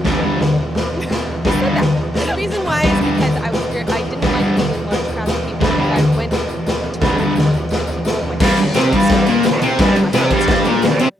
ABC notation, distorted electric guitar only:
X:1
M:4/4
L:1/8
Q:1/4=173
K:Clyd
V:1 name="Distorted electric guitar" clef=bass
[G,,D,G,] [G,,D,G,] z6 | [G,,D,G,] [G,,D,G,] z6 | [G,,D,G,] [G,,D,G,] z6 | [G,,D,G,] [G,,D,G,] z6 |
[G,,D,G,] [G,,D,G,] z6 | [G,,D,G,] [G,,D,G,] z6 | [G,,G,] z [C,C] [G,,G,]2 [_B,,_B,] z [C,C] | [G,,G,] z [C,C] [G,,G,]2 [_B,,_B,] z [C,C] |]